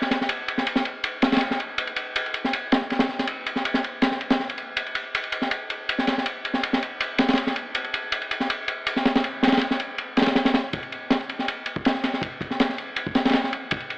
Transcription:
0.02 snare soft
0.11 snare soft
0.11 ride medium
0.21 snare soft
0.29 ride medium
0.48 ride medium
0.58 snare soft
0.67 ride medium
0.76 snare medium
0.85 ride medium
1.04 ride medium
1.22 snare medium
1.22 ride medium
1.32 snare medium
1.32 ride medium
1.36 snare medium
1.36 ride medium
1.41 ride medium
1.51 snare soft
1.60 ride medium
1.78 ride medium
1.87 ride soft
1.96 ride medium
2.16 ride medium
2.26 ride soft
2.34 ride medium
2.44 snare soft
2.53 ride medium
2.72 snare loud
2.72 ride medium
2.81 snare soft
2.90 snare soft
2.90 ride medium
2.99 snare medium
2.99 ride medium
3.09 snare soft
3.19 snare soft
3.19 ride medium
3.27 ride medium
3.46 ride medium
3.56 snare soft
3.65 ride medium
3.74 snare soft
3.84 ride medium
4.02 snare medium
4.02 ride medium
4.11 snare soft
4.21 ride medium
4.30 snare medium
4.30 ride medium
4.40 snare soft
4.50 ride medium
4.58 ride medium
4.77 ride medium
4.86 ride soft
4.95 ride medium
5.15 ride medium
5.24 ride soft
5.32 ride medium
5.42 snare soft
5.51 ride medium
5.70 ride medium
5.89 ride medium
5.98 snare soft
6.07 snare soft
6.07 ride medium
6.18 snare soft
6.26 ride medium
6.45 ride medium
6.54 snare soft
6.63 ride medium
6.73 snare soft
6.83 ride medium
7.00 ride medium
7.18 snare medium
7.18 ride medium
7.28 snare medium
7.28 ride medium
7.33 snare medium
7.33 ride medium
7.37 ride medium
7.47 snare soft
7.56 ride medium
7.75 ride medium
7.84 ride soft
7.94 ride medium
8.12 ride medium
8.22 ride soft
8.31 ride medium
8.40 snare soft
8.50 ride medium
8.68 ride medium
8.87 ride medium
8.96 snare soft
9.05 snare medium
9.05 ride medium
9.15 snare loud
9.15 ride medium
9.24 ride medium
9.43 snare medium
9.43 ride medium
9.47 snare medium
9.47 ride medium
9.52 snare medium
9.52 ride medium
9.57 snare medium
9.57 ride medium
9.61 ride medium
9.71 snare soft
9.80 ride medium
9.98 ride medium
10.17 snare medium
10.17 ride medium
10.22 snare medium
10.22 ride medium
10.26 snare medium
10.26 ride medium
10.35 snare loud
10.35 ride medium
10.45 snare loud
10.45 ride medium
10.54 snare loud
10.54 ride medium
10.73 kick loud
10.73 ride medium
10.83 ride soft
10.92 ride medium
11.10 snare loud
11.10 ride medium
11.21 ride soft
11.29 ride medium
11.39 snare soft
11.48 ride medium
11.66 ride medium
11.76 kick loud
11.85 snare loud
11.85 ride medium
11.95 snare soft
12.04 snare soft
12.04 ride medium
12.13 snare soft
12.22 kick loud
12.22 ride medium
12.41 kick medium
12.41 ride medium
12.51 snare soft
12.60 snare loud
12.60 ride medium
12.69 snare soft
12.78 ride medium
12.96 ride medium
13.07 kick loud
13.15 snare loud
13.15 ride medium
13.25 snare medium
13.25 ride medium
13.29 snare medium
13.29 ride medium
13.33 snare loud
13.33 ride medium
13.44 snare soft
13.53 ride medium
13.71 kick loud
13.71 ride medium
13.80 ride soft
13.90 ride medium

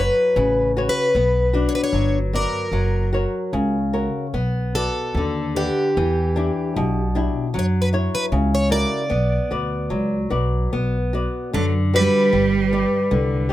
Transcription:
0.00 0.34 F#3 medium
0.00 0.60 F#4 soft
0.00 0.60 B4 soft
0.00 0.71 B4 medium
0.00 0.61 C#5 medium
0.36 0.87 A1 loud
0.36 1.12 C#3 medium
0.77 1.07 F#4 medium
0.77 1.07 B4 soft
0.77 1.08 C#5 medium
0.89 1.68 B4 loud
1.15 1.65 B1 medium
1.15 1.91 B3 medium
1.53 2.17 D4 medium
1.53 2.16 F#4 medium
1.53 2.17 B4 soft
1.69 1.74 C#5 medium
1.75 1.81 B4 medium
1.84 2.18 C#5 medium
1.93 2.44 G1 medium
1.93 2.70 F#3 medium
2.33 2.65 B3 soft
2.33 2.65 F#4 soft
2.33 3.10 A#4 medium
2.33 2.65 D5 medium
2.71 3.24 F#1 medium
2.71 3.50 F#3 medium
3.13 3.77 F#4 soft
3.13 3.77 A#4 soft
3.13 3.78 C#5 medium
3.53 4.06 C#2 medium
3.53 4.32 C#3 medium
3.93 4.26 F#4 soft
3.93 4.26 A#4 soft
3.93 4.26 C#5 soft
4.34 4.87 B1 medium
4.34 5.13 B3 medium
4.75 5.40 F#4 soft
4.75 5.56 A4 medium
4.75 5.40 B4 soft
4.75 5.41 D5 soft
5.14 5.67 D#2 medium
5.14 5.95 D3 medium
5.56 7.11 G4 medium
5.56 5.89 B4 soft
5.56 5.89 D5 soft
5.56 5.88 F#5 soft
5.97 6.48 E2 medium
5.97 6.74 E3 medium
6.36 6.99 D4 soft
6.36 6.99 E4 soft
6.36 7.00 G4 soft
6.76 7.27 B1 loud
6.76 7.52 B2 medium
7.15 7.46 D4 soft
7.15 7.47 E4 soft
7.15 7.47 G4 medium
7.54 8.06 F#2 medium
7.54 8.30 F#3 medium
7.59 7.65 C#5 medium
7.82 7.89 B4 medium
7.93 8.55 E4 medium
7.93 8.56 F#4 soft
7.93 8.56 C#5 medium
8.15 8.25 B4 medium
8.32 8.83 C#2 loud
8.32 9.09 C#3 medium
8.55 8.72 C#5 medium
8.70 9.02 E4 soft
8.70 9.03 F#4 soft
8.70 9.03 A#4 medium
8.70 10.28 D5 loud
9.10 9.37 B1 medium
9.10 9.88 B3 medium
9.51 9.87 D2 medium
9.51 10.15 F#4 soft
9.51 10.16 B4 soft
9.51 10.16 D5 soft
9.90 10.28 C#2 medium
9.90 10.70 F#3 medium
10.30 10.69 B1 medium
10.30 10.97 F#4 soft
10.30 10.96 B4 soft
10.30 10.97 D5 soft
10.73 11.26 B1 medium
10.73 11.51 B3 medium
11.13 11.77 F#4 soft
11.13 11.78 B4 soft
11.13 11.78 D5 soft
11.53 12.05 F#2 medium
11.53 12.30 D3 medium
11.53 11.72 F#3 medium
11.53 11.65 A4 medium
11.94 13.46 G3 medium
11.94 12.25 F#4 medium
11.94 12.25 B4 soft
11.94 13.46 B4 medium
11.94 12.25 D5 soft
12.33 12.83 G1 medium
12.33 13.08 G3 medium
12.72 13.34 G4 soft
12.72 13.34 B4 soft
12.72 13.35 D5 soft
13.11 13.53 C2 loud
13.11 13.53 D3 medium
13.49 13.53 G4 medium

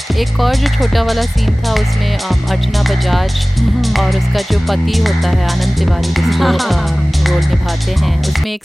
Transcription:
0.10 0.49 A1 medium
0.10 kick loud
0.10 open hi-hat soft
0.10 cabasa medium
0.26 cabasa soft
0.53 0.93 A1 medium
0.53 open hi-hat soft
0.53 cabasa medium
0.66 finger snap loud
0.66 open hi-hat soft
0.66 cabasa medium
0.82 cabasa soft
0.93 1.31 E1 medium
0.93 kick loud
1.09 open hi-hat soft
1.09 cabasa medium
1.21 open hi-hat soft
1.21 cabasa medium
1.35 1.72 A1 medium
1.35 cabasa soft
1.48 kick loud
1.64 open hi-hat soft
1.64 cabasa medium
1.75 2.14 A1 medium
1.75 finger snap medium
1.75 open hi-hat soft
1.75 cabasa medium
1.92 cabasa soft
2.19 open hi-hat medium
2.19 cabasa medium
2.31 2.69 B1 medium
2.31 kick loud
2.31 open hi-hat soft
2.31 cabasa medium
2.47 cabasa soft
2.73 3.15 B1 medium
2.73 open hi-hat medium
2.73 cabasa medium
2.86 finger snap medium
2.86 open hi-hat soft
2.86 cabasa medium
3.02 cabasa soft
3.13 3.52 F#1 medium
3.13 kick loud
3.29 open hi-hat soft
3.29 cabasa medium
3.41 open hi-hat soft
3.41 cabasa medium
3.56 3.92 B1 medium
3.56 cabasa soft
3.68 kick medium
3.84 open hi-hat medium
3.84 cabasa medium
3.96 4.34 B1 loud
3.96 finger snap medium
3.96 open hi-hat soft
3.96 cabasa soft
4.12 cabasa soft
4.38 open hi-hat medium
4.38 cabasa medium
4.50 4.89 E2 loud
4.50 kick loud
4.50 open hi-hat soft
4.50 cabasa medium
4.67 cabasa soft
4.93 5.35 E2 medium
4.93 open hi-hat medium
4.93 cabasa medium
5.06 finger snap medium
5.06 open hi-hat soft
5.06 cabasa medium
5.22 cabasa soft
5.33 5.72 B1 medium
5.33 kick loud
5.49 open hi-hat medium
5.49 cabasa medium
5.61 open hi-hat soft
5.61 cabasa medium
5.76 6.13 E2 medium
5.76 cabasa soft
5.88 kick loud
6.03 open hi-hat medium
6.03 cabasa medium
6.16 6.55 E2 loud
6.16 finger snap medium
6.16 open hi-hat soft
6.16 cabasa soft
6.32 cabasa soft
6.59 open hi-hat medium
6.59 cabasa medium
6.71 7.09 D2 loud
6.71 kick loud
6.71 open hi-hat soft
6.71 cabasa medium
6.87 cabasa soft
7.14 7.53 D2 medium
7.14 open hi-hat medium
7.14 cabasa medium
7.26 finger snap medium
7.26 open hi-hat soft
7.26 cabasa medium
7.42 cabasa soft
7.53 7.92 A1 medium
7.53 kick loud
7.69 open hi-hat medium
7.69 cabasa medium
7.81 open hi-hat soft
7.81 cabasa medium
7.96 8.33 D2 medium
7.96 cabasa soft
8.08 kick medium
8.24 open hi-hat medium
8.24 cabasa medium
8.36 8.44 D2 medium
8.36 finger snap medium
8.36 open hi-hat soft
8.36 cabasa soft

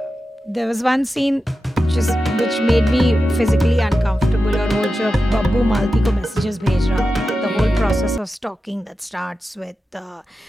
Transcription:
0.00 1.43 D#5 medium
1.16 cajon slap medium
1.47 cajon bass medium
1.64 cajon bass medium
1.76 2.28 D#2 loud
1.76 2.63 A#3 medium
1.76 2.63 C#4 medium
1.76 3.88 C#4 medium
1.76 3.88 D#4 medium
1.76 2.63 D#4 medium
1.76 3.88 F#4 medium
1.76 1.85 F#4 medium
1.76 2.63 F#4 loud
1.76 cajon bass loud
1.76 low conga medium
1.95 cajon slap soft
2.08 2.16 A#4 medium
2.08 2.40 F#5 loud
2.08 low bongo medium
2.26 cajon bass medium
2.26 cajon slap loud
2.26 low bongo medium
2.39 2.47 A#4 medium
2.39 2.53 C#5 medium
2.39 high bongo medium
2.57 cajon slap soft
2.69 2.94 C#2 loud
2.69 2.97 A#3 medium
2.69 2.98 C#4 medium
2.69 2.98 D#4 medium
2.69 2.98 F#4 medium
2.69 2.77 A#4 medium
2.69 2.98 D#5 medium
2.69 cajon bass loud
2.69 cajon slap loud
2.87 2.95 D#5 medium
2.87 cajon slap loud
2.99 3.40 D#2 loud
2.99 3.44 A#3 medium
2.99 3.44 C#4 medium
2.99 3.44 D#4 medium
2.99 3.44 F#4 loud
2.99 3.08 C#5 medium
2.99 3.48 C#5 medium
2.99 cajon slap soft
2.99 low conga medium
3.18 cajon slap soft
3.30 cajon slap soft
3.30 high bongo medium
3.48 3.59 C#2 medium
3.48 3.62 A#3 medium
3.48 3.62 C#4 medium
3.48 3.62 D#4 medium
3.48 3.62 F#4 medium
3.48 3.93 C#5 medium
3.48 cajon slap medium
3.48 low bongo medium
3.60 3.86 D#2 medium
3.60 cajon slap loud
3.60 high bongo medium
3.78 3.87 A#4 medium
3.78 cajon slap soft
3.92 4.17 A#1 medium
3.92 4.00 G#4 medium
3.92 4.49 D#5 medium
3.92 cajon slap medium
3.92 low conga medium
4.09 cajon slap soft
4.21 4.73 G#1 loud
4.21 5.08 G#3 medium
4.21 6.32 C4 medium
4.21 5.08 C4 medium
4.21 6.32 D#4 medium
4.21 5.08 D#4 medium
4.21 4.30 F#4 medium
4.21 5.08 F#4 loud
4.21 6.32 G#4 medium
4.21 cajon bass loud
4.21 low conga medium
4.40 cajon slap soft
4.53 4.61 A#4 medium
4.53 6.33 D#5 medium
4.53 low bongo medium
4.70 cajon bass medium
4.70 cajon slap loud
4.70 low bongo medium
4.83 4.91 C5 medium
4.83 cajon slap soft
4.83 high bongo medium
5.02 cajon slap soft
5.14 5.39 F#1 loud
5.14 5.42 G#3 medium
5.14 5.42 C4 medium
5.14 5.43 D#4 medium
5.14 5.43 F#4 medium
5.14 5.22 C5 medium
5.14 cajon bass loud
5.14 cajon slap loud
5.32 5.40 D#5 medium
5.32 cajon slap loud
5.44 5.85 F#1 loud
5.44 5.89 G#3 loud
5.44 5.89 C4 medium
5.44 5.89 D#4 medium
5.44 5.89 F#4 loud
5.44 5.53 C5 medium
5.44 cajon slap soft
5.44 low conga medium
5.63 cajon slap soft
5.75 cajon bass loud
5.75 cajon slap loud
5.75 high bongo medium
5.93 6.18 A#1 medium
5.93 6.07 G#3 medium
5.93 6.07 C4 medium
5.93 6.07 D#4 medium
5.93 6.07 F#4 medium
5.93 cajon slap medium
5.93 low bongo medium
6.05 cajon slap loud
6.05 high bongo medium
6.23 6.32 A#4 medium
6.23 cajon slap soft
6.36 6.45 G#4 medium
6.36 cajon bass medium
6.36 low conga medium
6.54 cajon slap soft
6.66 7.18 F#1 loud
6.66 7.53 A#3 medium
6.66 7.53 C#4 medium
6.66 8.18 D#4 medium
6.66 7.53 D#4 medium
6.66 8.18 F#4 medium
6.66 6.75 F#4 loud
6.66 7.53 F#4 loud
6.66 8.18 A#4 medium
6.66 cajon bass loud
6.66 low conga medium
6.85 cajon slap soft
6.98 7.06 A#4 medium
6.98 7.27 F#5 loud
6.98 low bongo medium
7.15 cajon bass medium
7.15 cajon slap loud
7.15 low bongo medium
7.28 7.36 A#4 medium
7.28 7.60 C#5 medium
7.28 cajon slap soft
7.28 high bongo medium
7.47 cajon slap soft
7.59 7.91 G#1 loud
7.59 7.87 A#3 medium
7.59 7.87 C#4 medium
7.59 7.87 D#4 medium
7.59 7.88 F#4 medium
7.59 7.67 A#4 medium
7.59 7.88 D#5 medium
7.59 cajon bass loud
7.59 cajon slap medium
7.77 7.85 D#5 medium
7.77 cajon slap loud
7.89 8.18 A#1 loud
7.89 8.18 A#3 medium
7.89 8.18 C#4 medium
7.89 8.18 D#4 medium
7.89 8.18 F#4 loud
7.89 7.98 C#5 medium
7.89 8.18 C#5 medium
7.89 cajon slap soft
7.89 low conga medium
8.08 cajon slap soft

